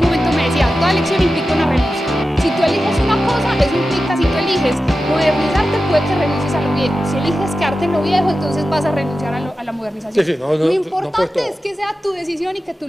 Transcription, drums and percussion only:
0.03 kick, snare
0.32 closed hi-hat
0.61 kick
0.90 closed hi-hat
1.19 kick, snare
1.49 closed hi-hat
1.78 kick
2.08 closed hi-hat
2.38 kick, snare
2.68 closed hi-hat
2.98 kick
3.29 closed hi-hat
3.60 kick, snare
3.91 closed hi-hat
4.23 kick
4.56 closed hi-hat
4.88 kick, snare
5.21 closed hi-hat
5.55 kick, ride
7.25 cross-stick

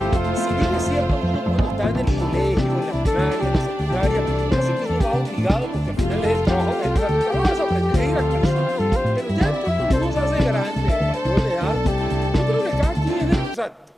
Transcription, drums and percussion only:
0.02 closed hi-hat
0.13 kick, closed hi-hat
0.24 closed hi-hat
0.37 closed hi-hat
0.49 closed hi-hat
0.61 kick, snare
0.73 closed hi-hat
0.86 open hi-hat
0.97 snare, closed hi-hat
1.09 kick, high tom
1.34 mid tom
1.46 mid tom
1.58 kick, mid tom
1.83 floor tom
1.95 floor tom
2.07 kick, crash
2.19 closed hi-hat
2.33 closed hi-hat
2.44 closed hi-hat
2.57 kick, snare
2.70 closed hi-hat
2.82 open hi-hat
2.93 snare, closed hi-hat
3.05 kick, closed hi-hat
3.19 closed hi-hat
3.31 closed hi-hat
3.42 closed hi-hat
3.55 kick, snare
3.67 closed hi-hat
3.79 open hi-hat
3.92 closed hi-hat
4.03 kick, closed hi-hat
4.15 closed hi-hat
4.27 closed hi-hat
4.38 closed hi-hat
4.52 kick, snare
4.63 closed hi-hat
4.76 open hi-hat
4.87 closed hi-hat
5.00 kick, closed hi-hat
5.13 closed hi-hat
5.25 closed hi-hat
5.37 closed hi-hat
5.50 kick, snare
5.62 closed hi-hat
5.73 open hi-hat
5.88 closed hi-hat
5.99 kick, closed hi-hat
6.11 closed hi-hat
6.24 closed hi-hat
6.35 closed hi-hat
6.47 kick, snare
6.59 closed hi-hat
6.71 open hi-hat
6.83 snare, closed hi-hat
6.95 kick, closed hi-hat
7.08 closed hi-hat
7.21 closed hi-hat
7.32 closed hi-hat
7.45 kick, snare
7.57 closed hi-hat
7.68 open hi-hat
7.83 closed hi-hat
7.94 kick, closed hi-hat
8.05 closed hi-hat
8.19 closed hi-hat
8.30 closed hi-hat
8.43 kick, snare
8.56 closed hi-hat
8.69 open hi-hat
8.80 closed hi-hat
8.92 kick, closed hi-hat
9.06 closed hi-hat
9.18 closed hi-hat
9.29 closed hi-hat
9.41 kick, snare
9.54 closed hi-hat
9.65 open hi-hat
9.80 closed hi-hat
9.90 kick, closed hi-hat
10.02 closed hi-hat
10.16 closed hi-hat
10.27 closed hi-hat
10.40 kick, snare
10.52 closed hi-hat
10.65 open hi-hat
10.76 snare, closed hi-hat
10.88 kick, closed hi-hat
11.02 closed hi-hat
11.13 closed hi-hat
11.25 closed hi-hat
11.37 kick, snare
11.50 closed hi-hat
11.60 open hi-hat
11.75 closed hi-hat
11.86 kick, closed hi-hat
11.98 closed hi-hat
12.10 closed hi-hat
12.21 closed hi-hat
12.34 kick, snare
12.47 closed hi-hat
12.59 open hi-hat
12.70 snare, closed hi-hat
12.82 kick, closed hi-hat
12.95 closed hi-hat
13.07 closed hi-hat
13.19 closed hi-hat
13.32 kick, snare
13.44 closed hi-hat

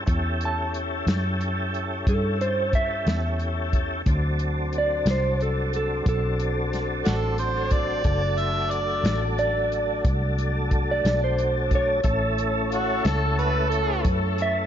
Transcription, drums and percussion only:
0.07 kick, closed hi-hat
0.41 closed hi-hat
0.74 closed hi-hat
1.07 snare, closed hi-hat
1.41 closed hi-hat
1.74 closed hi-hat
2.07 kick, closed hi-hat
2.41 closed hi-hat
2.73 kick, closed hi-hat
3.07 snare, closed hi-hat
3.39 closed hi-hat
3.73 kick, closed hi-hat
4.06 kick, closed hi-hat
4.39 closed hi-hat
4.73 closed hi-hat
5.06 snare, closed hi-hat
5.40 closed hi-hat
5.73 closed hi-hat
6.06 kick, closed hi-hat
6.40 closed hi-hat
6.73 snare, closed hi-hat
7.05 snare, closed hi-hat
7.38 closed hi-hat
7.71 kick, closed hi-hat
8.04 kick, closed hi-hat
8.38 closed hi-hat
8.71 closed hi-hat
9.05 snare, closed hi-hat
9.38 closed hi-hat
9.72 closed hi-hat
10.05 kick, closed hi-hat
10.38 closed hi-hat
10.71 kick, closed hi-hat
11.05 snare, closed hi-hat
11.38 closed hi-hat
11.71 kick, closed hi-hat
12.03 kick, closed hi-hat
12.38 closed hi-hat
12.72 closed hi-hat
13.05 snare, closed hi-hat
13.39 closed hi-hat
13.72 closed hi-hat
14.05 kick, closed hi-hat
14.38 closed hi-hat

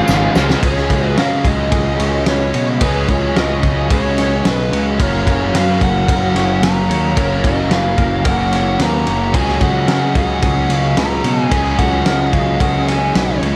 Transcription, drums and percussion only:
0.08 snare, tambourine
0.35 snare, tambourine
0.49 snare, tambourine
0.63 kick, ride
0.77 snare
0.90 kick, ride
1.18 snare, ride
1.45 kick, ride
1.72 kick, ride
2.00 ride
2.26 snare, ride
2.54 ride
2.81 kick, ride
3.08 kick, ride
3.36 snare, ride
3.63 kick, ride
3.90 kick, ride
4.18 snare, ride
4.45 snare, ride
4.73 ride
5.00 kick, ride
5.27 kick, ride
5.55 snare, ride
5.81 kick, ride
6.08 kick, ride
6.36 snare, ride
6.63 snare, ride
6.91 ride
7.17 kick, ride
7.44 kick, ride
7.71 snare, ride
7.98 kick, ride
8.25 kick, ride
8.53 snare, ride
8.80 snare, ride
9.07 ride
9.34 kick, ride
9.48 snare
9.61 kick, ride
9.88 snare, ride
10.15 kick, ride
10.42 kick, ride
10.70 ride
10.97 snare, ride
11.24 ride
11.52 kick, ride
11.79 kick, ride
12.06 snare, ride
12.33 kick, ride
12.60 kick, ride
12.88 snare, ride
13.15 snare, ride
13.43 ride

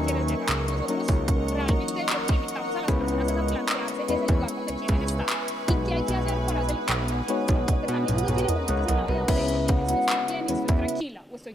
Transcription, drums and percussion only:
0.08 closed hi-hat
0.28 closed hi-hat
0.48 clap, closed hi-hat
0.68 closed hi-hat
0.88 closed hi-hat
1.08 kick, closed hi-hat
1.28 kick, closed hi-hat
1.48 closed hi-hat
1.68 kick, closed hi-hat
1.88 closed hi-hat
2.09 clap, closed hi-hat
2.28 kick, closed hi-hat
2.48 closed hi-hat
2.88 kick, closed hi-hat
3.08 closed hi-hat
3.28 closed hi-hat
3.48 closed hi-hat
3.68 clap, closed hi-hat
3.88 closed hi-hat
4.08 closed hi-hat
4.28 kick, closed hi-hat
4.48 closed hi-hat
4.68 closed hi-hat
4.88 kick, closed hi-hat
5.08 closed hi-hat
5.29 clap, closed hi-hat
5.48 closed hi-hat
5.68 kick, closed hi-hat
6.08 closed hi-hat
6.28 closed hi-hat
6.48 closed hi-hat
6.69 closed hi-hat
6.88 clap, closed hi-hat
7.08 closed hi-hat
7.28 closed hi-hat
7.48 kick, closed hi-hat
7.68 kick, closed hi-hat, high tom
7.88 closed hi-hat
8.08 closed hi-hat, mid tom
8.18 closed hi-hat
8.28 closed hi-hat, mid tom
8.38 closed hi-hat
8.48 closed hi-hat, mid tom
8.68 closed hi-hat
8.88 closed hi-hat, floor tom
9.08 floor tom
9.28 kick, closed hi-hat, crash
9.48 closed hi-hat
9.68 kick, closed hi-hat
9.89 closed hi-hat
10.08 clap, closed hi-hat
10.28 closed hi-hat
10.48 closed hi-hat
10.68 kick, closed hi-hat
10.88 closed hi-hat

